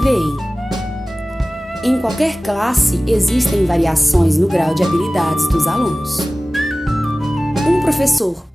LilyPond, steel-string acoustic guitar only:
\new Staff \with { instrumentName = "Steel-string acoustic guitar" } { \clef bass \time 4/4 \key d \mixolydian \tempo 4 = 88 << { r8 g4 g4. g8 g'8 | <d a d' fis'>8 g16 a8. a4. a8 fis'8 | <d c' d' fis'>8 c'4 c'4. c'8 fis'8 | } \\ { a,4 e4 e,8 e4. | b,4 d4 fis,8 d4. | d,4 d4 a,8 d4. | } >> }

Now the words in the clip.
veem. Em qualquer classe existem variações no grau de habilidades dos alunos. Um professor